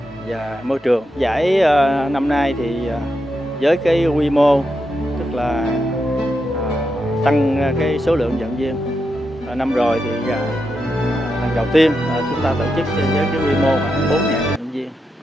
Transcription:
0.00 A1 A2 E4 A4 C#5 E5
0.57 A2
0.86 B2
1.12 D2 D3 F#3 A4 D5 A5
1.26 A3 A4 F#5
1.40 F#3 D5 A5
1.53 A3 A4 F#5
1.66 D2 D3 F#3 G4 D5 A5
1.80 A3 A4 F#5
1.93 F#3 F#4 D5 A5
2.07 A3 A4 F#5
2.20 C#2 C#3 C#4 E4 E5 C#6
2.33 A3 C#5 A5
2.47 C#4 E5 C#6
2.60 A3 C#5 A5
2.74 C#2 C#3 C#4 E5 C#6
2.87 A3 C#5 A5
3.00 C#4 E5 C#6
3.14 A3 C#5 A5
3.27 C#2 C#3 G3 C#5 E5 A5
3.40 A3 C#5 G5
3.53 G3 E5 A5
3.67 A3 C#5 G5
3.80 C#2 C#3 G3 A4 E5 A5
3.94 A3 C#5 G5
4.07 G3 G4 E5 A5
4.21 A3 C#5 G5
4.34 D2 D3 F#3 F#4 D5 A5
4.47 A3 A4 F#5
4.60 F#3 E4 D5 A5
4.73 A3 A4 F#5
4.86 D2 D3 F#3 D4 D5 A5
5.00 A3 A4 F#5
5.13 F#3 F#4 D5 A5
5.26 A3 A4 F#5
5.39 C2 C3 E4
5.65 A3 E5 A5
5.91 C2 C3 C5
6.17 A3 E5 A5
6.44 D2 B4
6.70 A3 D5 F#5
6.96 A1 A2 A4
7.22 A3 D5 F#5
7.49 E1 E2 G4
7.76 E3 B4 G5
7.90 F#4
8.02 D2 E4
8.29 A3 F#4 D5 A5
8.58 G1 G2 G4
8.85 B3 D5 G5
9.13 D2 E5
9.41 B3 F#5 G5
9.68 G1 G2 G3 D4 B4 D5 D6 G6
9.82 B3 D5
9.95 D4 B4
10.09 B3 D5
10.22 A1 A2 F#3 A3 C4 F#4 C5 C6 F#6
10.36 A3 A4
10.49 F#3 B3 F#4 B4 B5
10.62 A3 A4
10.75 B1 B2 G3 A3 B3 D4 A4 B4 A5 G6
10.89 G3 B3
11.02 B3 D4
11.16 G3 B3
11.29 B1 B2 G3 B3 D4 G4 G5
11.42 G3 B3
11.56 B3 D4
11.69 G3 B3
11.81 E1 E2 E3 B3 E4 B4 B5
11.95 G3 G4
12.09 E3 E4
12.22 G3 G4
12.33 F#1 F#2 D#3 F#3 A3 D#4 A4 D#5 A5 D#6
12.48 A3 F#4
12.60 F#3 G#3 D#4 G#4 G#5
12.73 A3 F#4
12.86 G1 G2 E3 G3 E4 G4 B4 G5 G6
13.00 B3 G4
13.12 G3 E4
13.25 B3 G4
13.38 G1 G2 E3 G3 E4 E5
13.51 B3 G4
13.64 G3 E4
13.78 B3 G4
13.89 G1 G2 D3 G3 D4 E4 E5 E6
14.04 B3 E4
14.18 G3 D4
14.31 B3 E4
14.42 G1 G2 G3 D4 D5 D6

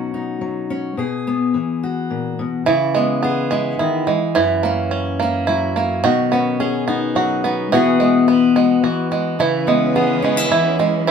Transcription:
Already playing: B2 F#3 C#4 D#4 F#4
0.14 D#4
0.41 F#3
0.70 C#4
0.97 B2 G#4
1.27 B3
1.54 E3
1.83 F#4
2.10 A#2
2.39 B2
2.66 C#3 E3 E4
2.95 G#3 B3
3.23 B3 G#4
3.51 G#3 E4
3.79 D#3 E4
4.07 E3 G#3
4.35 F#2 E3 E4
4.63 A#3 C#4
4.91 C#4
5.20 A#3 E4
5.47 F#3 E4
5.76 A#3 E4
6.04 B2 D#3 F#4
6.32 B3 C#4
6.60 C#4 G#4
6.88 B3 D#4
7.15 F#3 F#4
7.44 B3 D#4
7.72 B2 E3 B3 F#4 G#4
8.00 G#3 B3
8.28 B3 B4
8.56 G#3 F#4
8.83 E3 F#4
9.11 G#3 F#4
9.39 C#3 E3 C#4 E4 B4
9.67 G#3 B3
9.96 B3 G#4
10.22 G#3 C#4
10.37 E4
10.50 E3 E4
10.79 G#3 E4
11.05 E3 F#3 E4

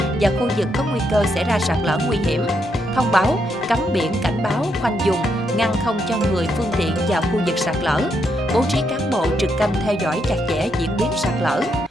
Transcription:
Already playing: D2 F2 F3 A3 C4 C5
0.00 G4 F5, cross-stick, closed hi-hat, low agogo
0.13 A4, high conga
0.25 C2 C3 G4 C5, kick
0.37 D#5
0.48 A2 C4 D5, cross-stick, closed hi-hat, low agogo
0.63 high conga
0.74 C3 D3 A#4, kick, cross-stick, low agogo
0.87 D#5
0.98 C2 D#3 G5, closed hi-hat, high conga, low conga
1.11 D#2 A4 G5
1.24 F2 G4, kick, cross-stick, low agogo
1.38 F5
1.49 A3 A4, closed hi-hat, low conga
1.62 cross-stick, low agogo
1.73 F3 G4 G5, kick
1.86 D3 F5, high conga
1.99 F5, closed hi-hat, low conga, low agogo
2.11 A4, kick, high conga
2.24 A#2 F3 C4 F4 A#4 C5, kick, closed hi-hat
2.38 F5
2.48 G2 F4 F5, cross-stick, closed hi-hat, low agogo
2.52 D4
2.62 closed hi-hat
2.73 A#2 F4 D5, kick, cross-stick, closed hi-hat, low agogo
2.79 A#3
2.88 F5, high conga
2.99 A#2 F3 C5 A#5, closed hi-hat, low conga
3.05 A3
3.12 A#5, closed hi-hat
3.23 A#2 A#4, kick, cross-stick, closed hi-hat, high conga, low agogo
3.28 F3 A#4
3.37 F5
3.49 F4 A#4 C5, closed hi-hat
3.53 G3
3.61 cross-stick, closed hi-hat, low agogo
3.74 F4 C5 A#5, muted nylon-string guitar stroke, kick, closed hi-hat, low conga
3.80 F3
3.87 G2 F5
3.99 C4 F5, cross-stick, closed hi-hat, low conga, low agogo
4.13 G2 C5, closed hi-hat, high conga
4.24 A#2 C4 A#4, kick, closed hi-hat
4.39 F5
4.48 D3 F4, cross-stick, closed hi-hat, low agogo
4.63 closed hi-hat
4.73 A#2 F4, kick, cross-stick, closed hi-hat, low agogo
4.87 F5, high conga
4.99 F2 F3 C4 D4 F5 A#5, closed hi-hat, low conga
5.12 A#5, closed hi-hat
5.23 A#2 A#3 A#4 D5, kick, cross-stick, closed hi-hat, high conga, low agogo
5.38 F5
5.48 A3 F4 C5, closed hi-hat
5.61 G2, cross-stick, closed hi-hat, low agogo
5.72 F2 F3 F4 A#4 A#5, kick, closed hi-hat, low conga
5.89 F5
5.99 C4 F5, closed hi-hat, low conga, low agogo
6.11 C5, closed hi-hat, high conga
6.20 F2 A3 C5, kick, closed hi-hat
6.25 F3 A3 C4 G4
6.38 F5
6.45 D4 F5, cross-stick, closed hi-hat, low agogo
6.50 D2 C4
6.62 closed hi-hat
6.71 F2 A3 D5, kick, cross-stick, closed hi-hat, low agogo
6.75 G4
6.88 F5, high conga
6.95 F3 A3 C5, closed hi-hat, low conga
6.99 F2 A3 G5
7.07 G3 A#4
7.12 G5, closed hi-hat
7.21 F3 A4, kick, cross-stick, closed hi-hat, high conga, low agogo
7.25 G4
7.38 F5
7.45 A3 C5, closed hi-hat
7.50 C4 A4
7.61 cross-stick, closed hi-hat, low agogo
7.73 C3 G4 G5, kick, closed hi-hat, low conga
7.87 D2 G5
7.98 A3 F5, cross-stick, closed hi-hat, low conga, low agogo
8.11 D2 A4, closed hi-hat, high conga
8.23 C2 C3 G3 C4 C5, muted clean electric guitar stroke, kick, closed hi-hat
8.38 D#5
8.48 F2 C4 D4 F5, cross-stick, closed hi-hat, high conga, low agogo
8.62 D#4, closed hi-hat
8.73 C3 C4 G4 D#5, kick, cross-stick, closed hi-hat, low agogo
8.88 D#5
8.99 G2 D#3 C4 G5, closed hi-hat, low conga
9.12 G5, closed hi-hat
9.23 C2 G3 G4 C5, kick, cross-stick, closed hi-hat, high conga, low agogo
9.38 D#5, high conga
9.49 D#4 C5, closed hi-hat
9.62 A1, cross-stick, closed hi-hat, low agogo
9.74 G2 F3 G4 A#4 G5, kick, closed hi-hat, low conga
9.89 D#5
9.98 C4 D#5, closed hi-hat, low conga, low agogo
10.12 C5, closed hi-hat
10.23 A#1 A#2 F3 C4 A#4 C5, kick, closed hi-hat
10.38 F5
10.48 G1 F4, cross-stick, closed hi-hat, low agogo
10.61 closed hi-hat
10.74 A#1 F4, kick, cross-stick, closed hi-hat, low agogo
10.86 F5, high conga
10.98 A#1 C4 D#5 A#5, closed hi-hat, low conga
11.03 C4
11.12 A#5, closed hi-hat
11.24 A#2 A#4 F5, kick, cross-stick, closed hi-hat, high conga, low agogo
11.28 C4
11.36 F5
11.48 F4 C5, closed hi-hat
11.61 F5, cross-stick, closed hi-hat, low agogo
11.67 D4
11.73 F2 F4 A#5, kick, closed hi-hat, low conga

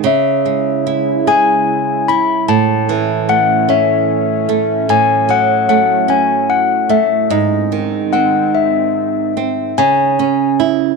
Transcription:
0.04 C#3 G#3 E4 E5
0.46 G#3
0.87 E4
1.27 G#4 G#5
2.08 E4 B5
2.48 A2 E3 C#4 A5
2.89 E3
3.29 A3 F#5
3.69 C#4 E5
4.49 A3
4.89 A2 F#3 G#5
5.29 F#3 F#5
5.69 A3 F#5
6.08 C#4 G#5
6.50 F#5
6.89 A3 E5
7.30 G#2 D#3 C4 D#5
7.72 D#3
8.13 C4 F#5
8.55 E5
9.37 C4
9.78 C#3 G#5
10.19 C#4
10.60 E4

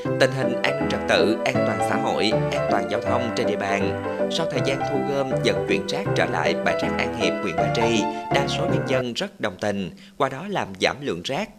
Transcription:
0.05 C3 E4 G4 C5
0.42 G3 E4 G4 B4 D5
0.66 B4 E5
0.80 E2 G#3
1.18 G#3 B3 E4 B4 D5
1.55 A2 C#4 C#5 E5
1.80 E5 G5
1.93 A3 C#4 E4
2.31 D2 F3 A4 D5
2.56 C5 E5
2.69 A3 D4 F4 D5 F5
2.93 B4 D5
3.06 G2 C5 E5
3.43 G3 C4 G4 B4 D5
3.68 A4 C5
3.80 G2 B3 G4 B4
4.04 A4 C5
4.19 G3 B3 G4 B4 D5
4.56 C2 E3 C5 E5
4.80 E5 G5
4.94 G3 E4 G4
5.31 D2 B4 D5
5.56 G4 B4
5.68 G3 F4 G4
6.05 C2 E3 G4 C5
6.44 G3 E4 G4 B4 D5
6.69 B4 E5
6.82 E2 G#3
7.20 G#3 D4 E4 B4 E5
7.57 D2 F3 D5 F5
7.81 F5 A5
7.95 A3 D4 F4
8.31 C#2 F3 B3 F4 C#5 F5
8.68 C2 E3 A#3 C#4 E4 G4 C5
8.93 C5 E5

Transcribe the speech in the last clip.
tình hình an ninh trật tự, an toàn xã hội, an toàn giao thông trên địa bàn. Sau thời gian thu gom, dẫn chuyển rác trở lại bãi rác An Hiệp, huyện Ba Tri, đa số nhân dân rất đồng tình, qua đó làm giảm lượng rác